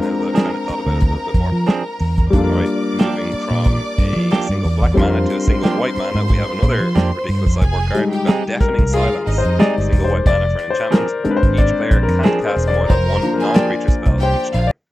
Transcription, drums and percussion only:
0.03 closed hi-hat
0.36 snare, closed hi-hat
0.68 closed hi-hat
1.01 kick, closed hi-hat
1.34 kick, closed hi-hat
1.66 snare, closed hi-hat
2.00 open hi-hat
2.18 kick, closed hi-hat
2.33 kick, closed hi-hat
2.66 closed hi-hat
2.99 snare, closed hi-hat
3.32 closed hi-hat
3.64 kick, closed hi-hat
3.98 kick, closed hi-hat
4.31 snare, closed hi-hat
4.50 snare
4.64 open hi-hat
4.82 kick
4.97 kick, closed hi-hat
5.30 closed hi-hat
5.48 kick
5.63 snare, closed hi-hat
5.96 closed hi-hat
6.28 kick, closed hi-hat
6.63 kick, closed hi-hat
6.95 snare, closed hi-hat
7.28 open hi-hat
7.46 kick
7.62 kick, closed hi-hat
7.80 closed hi-hat
7.95 closed hi-hat
8.13 closed hi-hat
8.27 snare, closed hi-hat
8.60 kick, closed hi-hat
8.79 kick, closed hi-hat
8.93 closed hi-hat
9.12 closed hi-hat
9.27 closed hi-hat
9.45 closed hi-hat
9.59 snare, closed hi-hat
9.78 snare, closed hi-hat
9.92 kick, open hi-hat
10.10 closed hi-hat
10.26 kick, closed hi-hat
10.59 closed hi-hat
10.77 closed hi-hat
10.92 snare, closed hi-hat
11.25 closed hi-hat
11.43 kick, closed hi-hat
11.57 kick, closed hi-hat
11.91 kick, closed hi-hat
12.09 closed hi-hat
12.23 snare, closed hi-hat
12.41 closed hi-hat
12.56 open hi-hat
12.74 closed hi-hat
12.90 kick, closed hi-hat
13.08 closed hi-hat
13.22 closed hi-hat
13.40 closed hi-hat
13.54 snare, clap, closed hi-hat
13.88 kick, closed hi-hat
14.06 kick, closed hi-hat
14.20 closed hi-hat
14.39 closed hi-hat
14.54 closed hi-hat

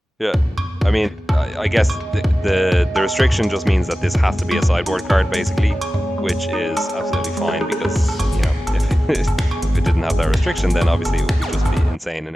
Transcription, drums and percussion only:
0.34 kick
0.58 closed hi-hat, mid tom, cowbell
0.81 kick
1.05 closed hi-hat
1.18 closed hi-hat
1.29 kick, low woodblock
1.53 closed hi-hat
1.66 closed hi-hat, mid tom
1.77 kick
1.90 cowbell
2.00 closed hi-hat
2.13 mid tom
2.24 kick
2.48 closed hi-hat, mid tom
2.72 kick
2.96 closed hi-hat, low woodblock
3.08 closed hi-hat
3.20 kick, cowbell
3.32 mid tom
3.43 closed hi-hat
3.56 closed hi-hat
3.67 kick
3.91 closed hi-hat
4.04 mid tom
4.15 kick
4.39 closed hi-hat, mid tom
4.51 cowbell
4.62 kick
4.86 closed hi-hat
4.99 closed hi-hat
5.10 kick, low woodblock
5.34 closed hi-hat
5.47 closed hi-hat, mid tom
5.58 kick
5.81 closed hi-hat, cowbell
5.94 mid tom
6.29 closed hi-hat, mid tom
6.77 closed hi-hat, low woodblock
6.89 closed hi-hat
7.13 mid tom, cowbell
7.24 closed hi-hat
7.37 closed hi-hat
7.48 cross-stick
7.61 cross-stick
7.72 cross-stick, closed hi-hat
7.85 cross-stick, mid tom
7.96 kick, crash, cabasa
8.08 low woodblock
8.19 closed hi-hat, mid tom, cowbell
8.32 cabasa
8.43 finger snap, kick, cabasa
8.67 closed hi-hat, low woodblock
8.80 closed hi-hat, cabasa
8.91 kick, cabasa
9.15 closed hi-hat
9.28 closed hi-hat, mid tom, cabasa, low woodblock
9.38 finger snap, kick, cabasa
9.51 cowbell
9.62 closed hi-hat
9.75 mid tom, cabasa
9.86 kick, cabasa, low woodblock
10.10 closed hi-hat, mid tom
10.23 cabasa
10.34 finger snap, kick, cabasa
10.47 low woodblock
10.58 closed hi-hat
10.70 closed hi-hat, cabasa
10.81 kick, cowbell, cabasa
10.94 mid tom
11.05 closed hi-hat, low woodblock
11.18 closed hi-hat, cabasa
11.29 finger snap, kick, cabasa
11.53 closed hi-hat
11.66 mid tom, cabasa, low woodblock
11.77 kick, cabasa

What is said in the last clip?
Yeah, I mean, I, guess the, the the restriction just means that this has to be a sideboard card, basically, which is absolutely fine because you know if if if it didn't have that restriction, then obviously it would be just be insane in